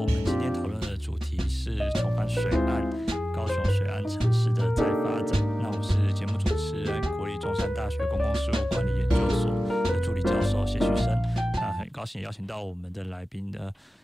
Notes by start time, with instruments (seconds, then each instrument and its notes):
Already playing: upright bass A2, grand piano A3 C#4 D#4 A4
0.08 kick, crash
0.25 upright bass F2, grand piano C4 D4 F4 G4, brush sweep, kick, snare
0.81 upright bass D2, kick, snare, hi-hat pedal
1.21 snare
1.38 upright bass C2, brush sweep, kick, snare
1.80 grand piano D#5
1.94 upright bass A#1, grand piano C#5, kick, snare, hi-hat pedal
1.99 grand piano D5
2.33 grand piano B4, snare
2.51 upright bass D2, grand piano G#3 C4 E4 F4, brush sweep, kick, snare
2.55 grand piano C5
2.92 grand piano E4
3.07 upright bass F2, kick, snare, hi-hat pedal
3.12 grand piano G#4
3.46 grand piano C5, snare
3.64 upright bass G2, brush sweep, kick, snare
3.68 grand piano B4
4.05 grand piano D#4
4.20 upright bass A#2, kick, snare, hi-hat pedal
4.24 grand piano G4
4.59 grand piano A#4, snare
4.77 upright bass C3, grand piano A#3 D4 D#4 G4 A4, brush sweep, kick, snare
5.33 upright bass G#2, kick, snare, hi-hat pedal
5.72 snare
5.89 upright bass G2, brush sweep, kick, snare
6.08 snare
6.27 snare
6.46 upright bass D#2, kick, snare, hi-hat pedal
6.51 grand piano A4
6.85 grand piano G4, snare
7.03 upright bass E2, grand piano G#4, brush sweep, kick, snare
7.43 grand piano A#4
7.58 upright bass D2, grand piano B4, kick, snare, hi-hat pedal
7.99 grand piano C#5
8.15 upright bass C#2
8.20 grand piano D5
8.34 snare
8.53 grand piano C#5, snare
8.71 upright bass B1, snare, hi-hat pedal
8.76 grand piano B4
9.10 grand piano G3 A#3 D4 F4 A#4, kick, crash
9.28 upright bass A#1, brush sweep, kick, snare
9.32 grand piano A4
9.66 grand piano A#4, muted upright bass stroke
9.84 upright bass F1, kick, snare, hi-hat pedal
9.89 grand piano B4
10.24 grand piano G3 A#3 D4 F4 C5
10.40 upright bass G1, brush sweep, kick, snare
10.45 grand piano D5
10.80 grand piano G3 A#3 D4 F4 D#5
10.97 upright bass A#1, grand piano F5, kick, snare, hi-hat pedal
11.36 grand piano G5, snare
11.53 upright bass F2, grand piano A5, brush sweep, kick, snare